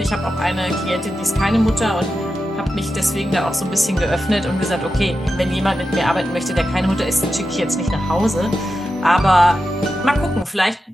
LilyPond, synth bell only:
\new Staff \with { instrumentName = "Synth bell" } { \time 4/4 \key g \major \tempo 4 = 92 e'''4 e'''4 d'''4. r8 | e'''2 fis'''2 | g'''4 g'''4 e'''4. r8 | b''4. r8 d'''4 fis'''4 | }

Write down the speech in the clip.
Ich habe auch eine Klientin, die ist keine Mutter und habe mich deswegen da auch so ein bisschen geöffnet und gesagt, okay, wenn jemand mit mir arbeiten möchte, der keine Mutter ist, den schicke ich jetzt nicht nach Hause. Aber mal gucken, vielleicht,